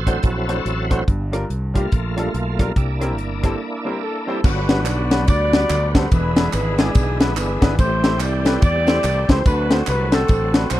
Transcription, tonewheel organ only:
0.00 0.19 F#4 medium
0.00 0.19 A4 medium
0.00 0.25 C5 medium
0.06 1.03 F#3 soft
0.06 0.22 C4 soft
0.06 1.04 E4 medium
0.22 1.04 C4 soft
0.22 1.04 F#4 soft
0.22 0.86 A4 medium
1.75 2.72 A3 soft
1.75 2.73 A#3 soft
1.75 2.73 F4 medium
2.76 4.40 A#3 medium
2.76 4.41 D4 soft
2.76 4.41 E4 soft
4.45 6.09 D3 medium
4.45 6.09 F#3 medium
4.45 6.09 G3 medium
4.45 6.09 B3 medium
4.45 4.51 F4 medium
4.50 6.11 F#4 medium
6.12 7.76 D3 medium
6.12 7.76 E3 medium
6.12 7.76 G#3 medium
6.12 7.76 B3 medium
6.12 7.76 E4 medium
7.79 9.43 E3 medium
7.79 9.43 G3 medium
7.79 9.43 A3 medium
7.79 9.43 C4 medium
7.79 9.43 G4 medium
9.46 10.79 D3 medium
9.46 10.79 F#3 medium
9.46 10.79 A3 medium
9.46 10.79 C4 medium
9.46 10.79 F#4 medium

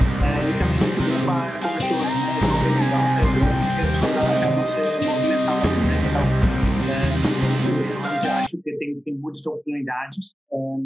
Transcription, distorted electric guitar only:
0.00 0.39 C3 medium
0.00 0.41 G3 loud
0.00 0.42 C4 loud
0.39 0.78 C3 medium
0.39 0.80 G3 medium
0.39 0.81 C4 medium
0.79 1.20 C3 medium
0.79 1.01 G3 medium
0.79 0.99 C4 loud
0.99 1.20 G3 medium
0.99 1.21 C4 medium
1.20 muted distorted electric guitar stroke soft
1.80 2.00 G3 medium
1.80 2.02 C4 medium
1.99 2.40 C3 medium
1.99 2.42 G3 medium
1.99 2.43 C4 medium
2.41 2.81 C3 loud
2.41 2.63 G3 loud
2.41 2.60 C4 loud
2.61 2.81 G3 medium
2.61 2.82 C4 medium
2.81 3.20 C3 medium
2.81 3.02 G3 medium
2.81 3.00 C4 medium
3.00 3.21 G3 medium
3.00 3.22 C4 medium
3.20 3.62 C3 medium
3.20 3.63 G3 loud
3.20 3.64 C4 loud
3.62 4.00 C3 medium
3.62 4.02 G3 medium
3.62 4.03 C4 medium
4.01 4.42 C3 medium
4.01 4.23 G3 loud
4.01 4.20 C4 medium
4.21 4.42 G3 medium
4.21 4.42 C4 medium
4.42 muted distorted electric guitar stroke soft
5.02 5.24 G3 medium
5.02 5.24 C4 medium
5.22 5.61 C3 medium
5.22 5.63 G3 medium
5.22 5.64 C4 medium
5.62 6.01 C3 medium
5.62 5.83 G3 medium
5.62 5.81 C4 medium
5.82 6.02 G3 medium
5.82 6.03 C4 medium
6.01 6.41 C3 medium
6.01 6.23 G3 medium
6.01 6.20 C4 medium
6.21 6.42 G3 medium
6.21 6.43 C4 medium
6.42 6.80 C3 loud
6.42 6.82 G3 loud
6.42 6.83 C4 medium
6.81 7.21 C3 medium
6.81 7.22 G3 medium
6.81 7.23 C4 medium
7.21 7.62 C3 medium
7.21 7.44 G3 loud
7.21 7.42 C4 loud
7.42 7.63 G3 medium
7.42 7.63 C4 medium
7.63 muted distorted electric guitar stroke soft
8.23 8.45 G3 medium
8.23 8.46 C4 medium

